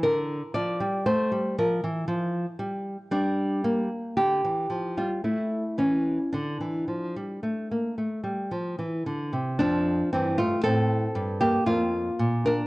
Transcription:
\new Staff \with { instrumentName = "Nylon-string guitar" } { \clef bass \time 3/4 \key d \minor \tempo 4 = 57 << { bes'8 d''8 c''8 bes'8 r4 | d'8 bes8 g'8. f'16 e'8 cis'8 | d'2~ d'8 r8 | \key f \major <f d'>8 <e c'>16 <a f'>16 <c' a'>8. <bes g'>16 <bes f'>8. <d' bes'>16 | } \\ { d8 f16 g16 a16 g16 f16 e16 f8 g8 | g4 d16 e16 f16 g16 a8 e8 | d16 e16 f16 g16 a16 bes16 a16 g16 f16 e16 d16 c16 | f,8 g,8 a,8 g,8 f,8 bes,8 | } >> }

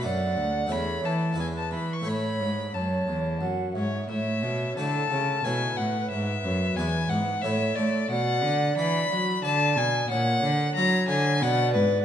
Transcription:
<<
  \new Staff \with { instrumentName = "Violin" } { \time 3/4 \key a \major \tempo 4 = 90 fis''4 b''8 a''8 gis''16 a''16 b''16 cis'''16 | b''4 a''4 r8 cis''8 | e''4 a''4 gis''8 fis''8 | e''4 gis''8 fis''8 e''8 d''8 |
fis''4 b''4 a''8 gis''8 | fis''4 ais''8 gis''8 fis''8 b'8 | }
  \new Staff \with { instrumentName = "Flute" } { \time 3/4 \key a \major d''4 cis''8 r8 b'4 | cis''4 cis''4 fis''8 e''8 | cis''4 a'4 b'4~ | b'2 cis''4 |
d''2 d''4 | cis''8 r8 cis''4 d''4 | }
  \new Staff \with { instrumentName = "Harpsichord" } { \time 3/4 \key a \major <a d' d''>4 <a e' cis''>4 <b e' d''>4 | <a e' cis''>2. | r4 <a e' cis''>4 <a e' cis''>4 | r4 <b e' d''>4 <a e' cis''>4 |
r4 <d' d''>4 <d' d''>4 | r4 <e' cis''>4 <d' b'>4 | }
  \new Staff \with { instrumentName = "Harpsichord" } { \clef bass \time 3/4 \key a \major fis,8 d,8 e,8 e8 e,8 e8 | a,8 gis,8 fis,8 e,8 fis,8 gis,8 | a,8 b,8 d8 cis8 b,8 a,8 | gis,8 fis,8 e,8 gis,8 a,8 a8 |
b,8 d8 e8 fis8 d8 b,8 | ais,8 d8 fis8 d8 b,8 gis,8 | }
  \new Staff \with { instrumentName = "Cello" } { \clef bass \time 3/4 \key a \major fis,8 d,8 e,8 e8 e,8 e8 | a,8 gis,8 fis,8 e,8 fis,8 gis,8 | a,8 b,8 d8 cis8 b,8 a,8 | gis,8 fis,8 e,8 gis,8 a,8 a8 |
b,8 d8 e8 fis8 d8 b,8 | ais,8 d8 fis8 d8 b,8 gis,8 | }
>>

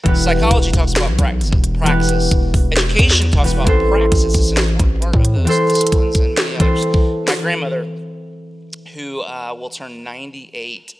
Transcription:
<<
  \new Staff \with { instrumentName = "Harp" } { \time 4/4 \key e \minor \tempo 4 = 133 <e b g' b'>1 | <e b g' b'>2.~ <e b g' b'>8 <e b g' b'>8 | <e c' a' c''>1 | <e c' a' c''>2~ <e c' a' c''>8 <e c' a' c''>4. |
r1 | r1 | }
  \new Staff \with { instrumentName = "808-style bass" } { \clef bass \time 4/4 \key e \minor e,,8. b,,16 e,,8 e,,8. b,,16 b,,8 g,,16 e,,8.~ | e,,4 e,,8 e,,4 e,8. e,,8. | a,,4 a,,8 a,,4 a,,8. a,8 e,16 | r1 |
r1 | r1 | }
  \new DrumStaff \with { instrumentName = "Drums" } \drummode { \time 4/4 <hh bd>4 <hh bd>8 <hh bd>8 <hh sn>8 <hh bd>8 hh16 bd16 hh8 | hh8 hh8 <hh bd>8 <hho bd>8 <hh sn>8 <hh bd>16 sn16 hh16 bd16 hho8 | <hh bd>4 <hh bd>8 <hh bd>8 <hh sn>8 <hh bd>8 hh16 bd16 hh8 | hh8 hh32 hh32 hh32 hh32 <hh bd>8 <hh bd>8 <hh sn>8 <hh bd>8 hh16 bd8. |
<hho sn>4 r4 r4 r4 | r4 r4 r4 r4 | }
>>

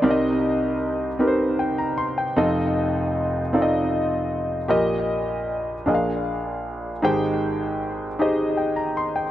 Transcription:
<<
  \new Staff \with { instrumentName = "Grand piano" } { \time 6/8 \key f \dorian \tempo 4. = 51 << { r2 g''16 bes''16 c'''16 g''16~ | g''16 r2 r8. | r2. | r2 g''16 bes''16 c'''16 g''16 | } \\ { <c' ees' g' bes' d'' ees''>4. <c' ees' g' bes' ces'' c''>4. | <c' ees' f' a' ees''>4. <c' ees' f' a' d'' ees''>4. | <g' bes' ees''>4. <d' f' aes' bes' ees'' f''>4. | <ees' g' aes' c'' g''>4. <ees' g' aes' c'' ees''>4. | } >> }
  \new Staff \with { instrumentName = "Grand piano" } { \clef bass \time 6/8 \key f \dorian <c, c>2. | <f,, f,>2. | <bes,, bes,>4. <bes,, bes,>4. | <aes,, aes,>2. | }
>>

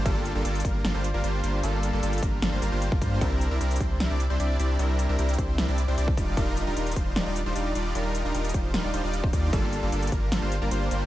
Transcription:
<<
  \new Staff \with { instrumentName = "Supersaw synth" } { \time 4/4 \key g \minor \tempo 4 = 152 <g bes d' f' a'>8. <g bes d' f' a'>16 <g bes d' f' a'>8 <g bes d' f' bes'>8 <g bes d' f' a'>16 <g bes d' f' c''>16 r16 <g bes d' f' bes'>16 <g bes d' f' c''>8 <g bes d' f' c''>8 | <g bes d' f' a'>8. <g bes d' f' a'>16 <g bes d' f' a'>8 <g bes d' f' bes'>8 <g bes d' f' a'>16 <g bes d' f' c''>16 <g bes d' f' bes'>16 <g bes d' f' c''>8 <g bes d' f' bes'>16 <g bes d' f' c''>8 | <g c' d' e' bes'>8. <g c' d' e' bes'>16 <g c' d' e' bes'>8 <g c' d' e' c''>8 <g c' d' e' bes'>16 <g c' d' e' d''>16 r16 <g c' d' e' c''>16 <g c' d' e' d''>8 <g c' d' e' d''>8 | <g c' d' e' bes'>8. <g c' d' e' bes'>16 <g c' d' e' bes'>8 <g c' d' e' c''>8 <g c' d' e' bes'>16 <g c' d' e' d''>16 r16 <g c' d' e' c''>16 <g c' d' e' d''>8 <g d' ees' f' d''>8 |
<g d' ees' f' bes'>8. <g d' ees' f' bes'>16 <g d' ees' f' bes'>8 <g d' ees' f' c''>8 <g d' ees' f' bes'>16 <g d' ees' f' d''>16 r16 <g d' ees' f' c''>16 <g d' ees' f' d''>8 <g d' ees' f' d''>8 | <g d' ees' f' bes'>8. <g d' ees' f' bes'>16 <g d' ees' f' bes'>8 <g d' ees' f' c''>8 <g d' ees' f' bes'>16 <g d' ees' f' d''>16 <g d' ees' f' c''>16 <g d' ees' f' d''>8 <g d' ees' f' c''>16 <g d' ees' f' d''>8 | <g bes d' f' a'>8. <g bes d' f' a'>16 <g bes d' f' a'>8 <g bes d' f' bes'>8 <g bes d' f' a'>16 <g bes d' f' c''>16 r16 <g bes d' f' bes'>16 <g bes d' f' c''>8 <g bes d' f' c''>8 | }
  \new Staff \with { instrumentName = "Sub bass" } { \clef bass \time 4/4 \key g \minor g,,8. g,,16 g,,8 g,,8 g,,16 g,,8 g,,16 g,,8 g,,8 | g,,8. g,,16 g,,8 g,,8 g,,16 g,,16 g,,16 g,,8 g,,16 g,8 | c,8. c,16 c,8 c,8 c,16 c,8 c,16 c,8 c,8 | c,8. c,16 c,8 c,8 c,16 c,8 c,16 c,8 ees,,8 |
ees,,8. ees,,16 ees,,8 ees,,8 ees,,16 ees,,8 ees,,16 ees,,8 ees,,8 | ees,,8. ees,,16 ees,,8 ees,,8 ees,,16 ees,,16 ees,,16 ees,,8 ees,,16 ees,8 | g,,8. g,,16 g,,8 g,,8 g,,16 g,,8 g,,16 g,,8 g,,8 | }
  \new DrumStaff \with { instrumentName = "Drums" } \drummode { \time 4/4 <hh bd>8 hh8 hh16 hh32 hh32 <hh bd>8 <hh sn>8 hh8 hh8 hh8 | hh8 hh8 hh16 hh32 hh32 <hh bd>8 <hh sn>8 hh8 hh16 bd16 <hh bd>8 | <hh bd>8 hh8 hh16 hh32 hh32 <hh bd>8 <hh sn>8 hh8 hh8 hh8 | hh8 hh8 hh16 hh32 hh32 <hh bd>8 <hh sn>8 hh8 hh16 bd16 <hh bd>8 |
<hh bd>8 hh8 hh16 hh32 hh32 <hh bd>8 <hh sn>8 hh8 hh8 hh8 | hh8 hh8 hh16 hh32 hh32 <hh bd>8 <hh sn>8 hh8 hh16 bd16 <hh bd>8 | <hh bd>8 hh8 hh16 hh32 hh32 <hh bd>8 <hh sn>8 hh8 hh8 hh8 | }
>>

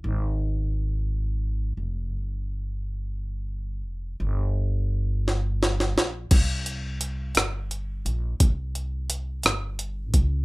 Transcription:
<<
  \new Staff \with { instrumentName = "Upright bass" } { \clef bass \time 6/8 \key c \phrygian \tempo 4. = 57 aes,,2~ aes,,8 f,,8 | g,,2~ g,,8 f,,8 | g,,2~ g,,8 bes,,8 | c,4. g,,4 bes,,8 |
c,4. g,,4 des,8 | }
  \new DrumStaff \with { instrumentName = "Drums" } \drummode { \time 6/8 r4. r4. | r4. r4. | r4. sn8 sn16 sn16 sn8 | <cymc hh bd>8 hh8 hh8 <hh ss>8 hh8 hh8 |
<hh bd>8 hh8 hh8 <hh ss>8 hh8 <hh bd>8 | }
>>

